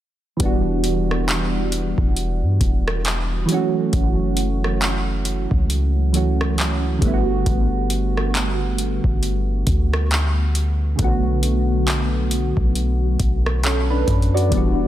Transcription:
0.37 1.94 E1 loud
0.37 3.43 E3 medium
0.37 3.44 G3 medium
0.37 kick loud
0.37 closed hi-hat medium
0.41 3.45 B3 medium
0.41 3.46 D4 medium
0.45 3.48 F#4 medium
0.84 closed hi-hat medium
1.11 cross-stick medium
1.29 clap loud
1.29 closed hi-hat medium
1.72 closed hi-hat medium
1.98 2.44 E1 loud
1.98 kick medium
2.17 closed hi-hat medium
2.42 2.60 G2 medium
2.61 3.45 E1 loud
2.61 kick medium
2.61 closed hi-hat medium
2.88 cross-stick loud
3.05 clap loud
3.05 closed hi-hat medium
3.45 6.08 E3 medium
3.45 6.09 F#3 medium
3.45 closed hi-hat medium
3.50 3.57 G#3 medium
3.50 6.11 C#4 medium
3.54 6.13 A3 medium
3.54 6.12 F#4 medium
3.93 5.47 F#1 loud
3.93 kick loud
3.93 closed hi-hat medium
4.37 closed hi-hat medium
4.64 cross-stick medium
4.82 clap loud
4.82 closed hi-hat medium
5.25 closed hi-hat medium
5.51 6.98 C#2 loud
5.51 kick medium
5.70 closed hi-hat medium
6.13 7.01 E3 medium
6.13 7.02 F#3 medium
6.13 7.02 A3 medium
6.13 7.03 C#4 medium
6.13 closed hi-hat medium
6.17 7.03 F#4 medium
6.41 cross-stick medium
6.58 clap loud
6.58 closed hi-hat medium
6.99 7.44 G1 loud
6.99 10.49 D3 medium
6.99 10.50 G3 medium
6.99 kick loud
6.99 closed hi-hat medium
7.03 10.51 A3 medium
7.03 10.52 B3 medium
7.07 7.12 E4 medium
7.14 10.57 F#4 medium
7.46 9.00 G1 loud
7.46 kick loud
7.46 closed hi-hat medium
7.90 closed hi-hat medium
8.17 cross-stick medium
8.35 clap loud
8.35 closed hi-hat medium
8.78 closed hi-hat medium
9.04 9.64 G1 loud
9.04 kick medium
9.23 closed hi-hat medium
9.67 10.95 D2 loud
9.67 kick medium
9.67 closed hi-hat medium
9.94 cross-stick loud
10.11 clap loud
10.11 closed hi-hat medium
10.55 closed hi-hat medium
10.96 12.53 B1 loud
10.96 11.05 C#3 medium
10.96 14.47 F#3 medium
10.96 kick loud
10.96 closed hi-hat medium
11.00 14.50 D3 medium
11.00 14.48 A3 medium
11.00 14.49 B3 medium
11.04 13.62 F#4 medium
11.43 closed hi-hat medium
11.88 clap loud
11.88 closed hi-hat medium
12.31 closed hi-hat medium
12.57 13.17 B1 loud
12.57 kick medium
12.75 closed hi-hat medium
13.20 14.04 B1 loud
13.20 kick medium
13.20 closed hi-hat medium
13.46 cross-stick medium
13.63 13.89 C#4 medium
13.63 13.88 A4 medium
13.63 clap loud
13.63 closed hi-hat medium
13.90 14.32 D4 medium
13.90 14.32 B4 medium
14.07 14.50 F#2 loud
14.07 kick loud
14.07 closed hi-hat medium
14.22 closed hi-hat soft
14.34 14.56 F#4 medium
14.34 14.76 D5 medium
14.34 closed hi-hat soft
14.49 14.87 E1 loud
14.49 14.87 E3 medium
14.49 14.87 G3 medium
14.49 kick loud
14.49 closed hi-hat medium
14.53 14.87 B3 medium
14.53 14.87 D4 medium
14.57 14.87 F#4 medium

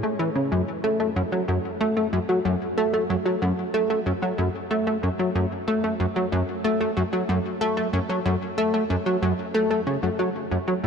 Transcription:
0.03 0.13 A3 medium
0.19 0.29 E3 loud
0.35 0.51 C#3 medium
0.52 0.62 F#2 loud
0.84 0.99 A3 medium
1.00 1.10 A3 medium
1.16 1.22 F#2 medium
1.32 1.42 F#3 medium
1.48 1.58 F#2 loud
1.81 1.96 A3 loud
1.97 2.07 A3 medium
2.13 2.19 F#2 loud
2.29 2.39 F#3 medium
2.45 2.55 F#2 loud
2.77 2.93 A3 loud
2.94 3.04 A3 medium
3.10 3.16 F#2 medium
3.26 3.36 F#3 medium
3.42 3.52 F#2 medium
3.74 3.89 A3 loud
3.90 4.00 A3 medium
4.06 4.12 F#2 medium
4.22 4.33 F#3 medium
4.38 4.49 F#2 loud
4.71 4.86 A3 medium
4.87 4.97 A3 medium
5.03 5.09 F#2 loud
5.19 5.29 F#3 medium
5.35 5.45 F#2 loud
5.68 5.83 A3 loud
5.84 5.94 A3 medium
6.00 6.06 F#2 medium
6.16 6.26 F#3 medium
6.32 6.42 F#2 loud
6.64 6.80 A3 loud
6.80 6.91 A3 medium
6.97 7.03 F#2 loud
7.13 7.23 F#3 medium
7.29 7.39 F#2 medium
7.61 7.76 A3 loud
7.77 7.87 A3 medium
7.93 7.99 F#2 loud
8.09 8.20 F#3 medium
8.25 8.36 F#2 loud
8.58 8.73 A3 loud
8.74 8.84 A3 medium
8.90 8.96 F#2 loud
9.06 9.16 F#3 medium
9.22 9.33 F#2 loud
9.54 9.70 A3 loud
9.71 9.81 A3 medium
9.87 9.97 C#3 medium
10.03 10.09 F#2 medium
10.19 10.29 F#3 medium
10.51 10.58 F#2 medium
10.68 10.74 F#3 medium

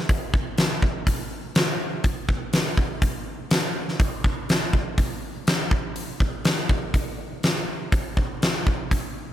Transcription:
0.09 kick loud
0.09 open hi-hat soft
0.34 kick medium
0.58 snare medium
0.58 open hi-hat soft
0.82 kick medium
1.07 kick medium
1.07 open hi-hat medium
1.55 snare loud
1.55 open hi-hat medium
2.04 kick medium
2.04 open hi-hat medium
2.29 kick medium
2.53 snare medium
2.53 open hi-hat soft
2.77 kick medium
3.02 kick medium
3.02 open hi-hat soft
3.51 snare loud
3.51 open hi-hat soft
3.88 snare soft
4.00 kick loud
4.00 open hi-hat soft
4.24 kick medium
4.49 snare medium
4.49 open hi-hat soft
4.73 kick medium
4.98 kick medium
4.98 open hi-hat medium
5.47 snare loud
5.47 open hi-hat medium
5.71 kick medium
5.96 open hi-hat medium
6.20 kick medium
6.45 snare loud
6.45 open hi-hat soft
6.69 kick medium
6.94 kick medium
6.94 open hi-hat soft
7.43 snare medium
7.43 open hi-hat soft
7.92 kick loud
7.92 open hi-hat soft
8.17 kick medium
8.42 snare loud
8.42 open hi-hat soft
8.67 kick medium
8.91 kick medium
8.91 open hi-hat medium

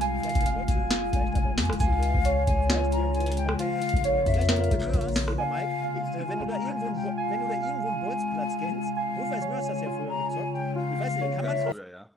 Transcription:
0.00 0.19 C2 loud
0.00 1.77 C3 medium
0.00 3.55 G#3 medium
0.00 0.89 F4 loud
0.00 1.76 F4 medium
0.00 0.44 F5 medium
0.00 0.64 F5 loud
0.00 1.79 G#5 loud
0.00 closed hi-hat medium
0.23 closed hi-hat medium
0.29 closed hi-hat medium
0.35 0.67 F1 loud
0.35 kick loud
0.35 closed hi-hat medium
0.41 closed hi-hat medium
0.46 1.80 F5 loud
0.46 closed hi-hat medium
0.68 1.11 F1 loud
0.68 1.76 G#5 medium
0.68 kick loud
0.68 closed hi-hat medium
0.90 1.80 F4 medium
0.90 snare loud
0.90 closed hi-hat medium
1.13 1.34 F1 loud
1.13 kick medium
1.13 closed hi-hat medium
1.35 1.59 F1 loud
1.35 kick medium
1.35 closed hi-hat medium
1.58 1.71 F2 loud
1.58 snare loud
1.58 closed hi-hat soft
1.58 open hi-hat medium
1.65 closed hi-hat medium
1.70 1.80 F1 loud
1.70 cross-stick loud
1.70 closed hi-hat medium
1.80 2.13 C#2 loud
1.80 3.57 C#3 medium
1.80 3.57 F4 medium
1.80 2.43 F5 loud
1.80 3.59 G#5 loud
1.80 kick loud
1.80 closed hi-hat medium
2.03 closed hi-hat medium
2.14 2.46 C#2 loud
2.14 kick loud
2.25 3.59 C#5 medium
2.25 closed hi-hat medium
2.47 3.55 C#2 loud
2.47 2.89 G#5 medium
2.47 kick medium
2.47 closed hi-hat medium
2.69 3.58 F4 loud
2.69 snare loud
2.69 closed hi-hat medium
2.92 3.13 A#5 medium
2.92 closed hi-hat medium
3.14 3.36 G#5 medium
3.14 closed hi-hat soft
3.20 closed hi-hat soft
3.26 closed hi-hat medium
3.32 closed hi-hat medium
3.37 3.58 G5 medium
3.37 closed hi-hat medium
3.49 cross-stick loud
3.59 5.37 C#3 medium
3.59 5.37 A#3 medium
3.59 5.37 F4 medium
3.59 5.38 F4 loud
3.59 4.22 F5 loud
3.59 closed hi-hat medium
3.82 closed hi-hat medium
3.89 closed hi-hat medium
3.93 4.17 A#1 loud
3.93 kick loud
3.93 closed hi-hat medium
4.04 5.39 C#5 medium
4.04 closed hi-hat medium
4.16 4.26 G#1 loud
4.26 4.69 F2 loud
4.26 4.90 E5 medium
4.26 kick medium
4.26 closed hi-hat soft
4.34 closed hi-hat medium
4.41 closed hi-hat medium
4.49 5.38 A#4 loud
4.49 snare loud
4.49 closed hi-hat medium
4.56 closed hi-hat medium
4.64 closed hi-hat medium
4.71 4.93 A#1 loud
4.71 kick medium
4.71 closed hi-hat medium
4.94 5.37 A#1 loud
4.94 kick medium
4.94 closed hi-hat medium
5.01 closed hi-hat medium
5.08 closed hi-hat soft
5.16 snare loud
5.16 open hi-hat medium
5.28 cross-stick loud
5.38 8.93 C3 medium
5.38 10.72 G#3 medium
5.38 10.72 F4 medium
5.38 6.01 F5 loud
5.38 7.16 G#5 loud
5.83 7.61 F5 medium
6.05 6.48 G#5 medium
6.28 8.06 F4 medium
6.50 6.72 A#5 medium
6.73 6.94 G#5 medium
6.95 7.16 G5 medium
7.17 7.81 F5 loud
7.17 8.95 G#5 loud
7.62 8.97 F5 medium
7.85 8.93 G#5 medium
8.07 8.96 F4 medium
8.97 11.72 C#3 medium
8.97 9.60 F5 loud
8.97 10.76 G#5 loud
9.41 10.76 C#5 medium
9.64 10.06 G#5 medium
9.86 10.75 F4 loud
10.09 10.30 A#5 medium
10.31 10.52 G#5 medium
10.53 10.75 G5 medium
10.76 11.72 A#3 medium
10.76 11.72 F4 medium
10.76 11.72 F4 loud
10.76 11.39 F5 loud
11.21 11.72 C#5 medium
11.43 11.72 E5 medium
11.65 11.72 A#4 loud

